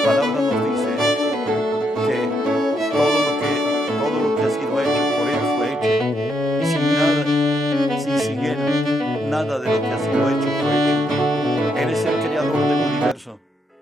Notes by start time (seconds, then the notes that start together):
0.03 A2 A3 C#4 E4 A4 C#5
0.12 C#4 E4 A4
0.22 B3 B4
0.28 C#4 E4 A4
0.35 A3 C#4 E4 A4 C#5
0.51 A2 A3 C#4 E4 A4
0.59 C#4 E4 A4
0.68 B3 B4
0.76 C#4 E4 A4
0.83 A3 C#4 E4 A4 C#5
0.98 D2 A2 F#3 A3 D4 A4 D5
1.07 F#3 A3 D4 A4
1.17 D4 D5
1.23 F#3 A3 D4 A4
1.29 F#3 A3 B3 C#4 D4 A4 B4
1.46 D2 A2 F#3 A3 D4 A4
1.55 F#3 A3 D4 A4
1.72 F#3 A3 D4 A4
1.80 F#3 A3 D4 A4
1.94 A2 A3 C#4 E4 A4
2.05 C#4 E4 A4
2.13 B3 B4
2.22 C#4 E4 A4
2.30 A3 C#4 E4 A4
2.43 A2 A3 C#4 E4 A4 C#5
2.54 C#4 E4 A4
2.71 C#4 E4 F#4 A4
2.78 A3 C#4 E4 A4 E5
2.92 D2 A2 F#3 A3 D4 A4 D5
3.01 F#3 A3 D4 A4
3.07 D4 E4
3.18 F#3 A3 D4 A4
3.23 F#3 C#4 D4
3.27 A3 A4
3.39 D2 A2 F#3 A3 D4 A4 D5
3.50 F#3 A3 D4 A4
3.65 F#3 A3 D4 A4
3.72 F#3 A3 D4 A4
3.88 A2 A3 C#4 E4 A4
3.98 C#4 E4 A4
4.05 B3 B4
4.14 C#4 E4 G4 A4
4.20 A3 C#4 E4 A4
4.24 A4
4.36 A2 A3 C#4 E4 A4
4.45 C#4 E4 A4
4.52 B4
4.62 C#4 E4 A4
4.69 A3 C#4 E4 A4 C#5
4.84 D2 A2 D3 A3 D4 F#4 D5
4.93 D3 A3 D4 F#4
5.10 D3 A3 D4 F#4 D5 E5
5.17 D3 A3 D4 F#4
5.32 D2 A2 D3 A3 D4 F#4 C#5
5.39 A3 D4 F#4 D5
5.43 D3 D4
5.57 D3 A3 D4 F#4
5.64 D3 A3 D4 F#4
5.81 A2 A3
5.99 B2 B3
6.13 A2 A3
6.29 C#3 C#4
6.61 E3 E4
6.76 D3 D4
6.91 D3 E3
7.07 C#3 D3
7.25 D3 D4
7.72 C#3 C#4
7.89 B3
8.05 C#3 C#4
8.19 A2 A3
8.36 B2 B3
8.51 C#3 C#4
8.67 D3 D4
8.85 D3 D4
9.00 B2 B3
9.14 A3
9.19 A2
9.64 A2 E3 A3 C#4 E4
9.74 A3 C#4 E4
9.82 B3
9.91 A3 C#4 E4
9.97 A2 E3 A3 C#4 E4
10.12 A2 C#3 E3 A3 C#4 E4
10.21 A3 C#4 E4
10.38 A3 C#4 E4
10.45 E3 A3 C#4 E4
10.60 D2 A2 D3 A3 D4 F#4
10.70 D3 A3 D4 F#4
10.85 D3 A3 D4 F#4
10.94 D3 A3 D4 F#4
11.08 D2 A2 D3 A3 D4 F#4
11.18 D3 A3 D4 F#4
11.35 D3 A3 D4 F#4
11.42 B2 D3 A3 D4 F#4
11.56 A2 E3 A3 C#4 E4
11.67 A3 C#4 E4
11.74 B2 B3
11.83 A3 C#4 E4
11.90 A2 E3 A3 C#4 E4
12.05 A2 E3 A3 C#4 E4
12.14 A3 C#4 E4
12.24 B3
12.32 A3 C#4 E4
12.39 C#3 E3 A3 C#4 E4
12.52 D2 A2 D3 A3 D4 F#4
12.62 D3 A3 D4 F#4
12.78 D3 E3 A3 D4 F#4
12.83 D3
12.87 A3 D4 F#4
13.00 B2 F#3 A3 B3 D#4
13.05 C#3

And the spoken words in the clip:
palabra nos dice que todo lo que, todo lo que ha sido hecho por él fue hecho, y sin nada, si sin él, nada de lo que ha sido hecho fue hecho. Él es el creador del universo.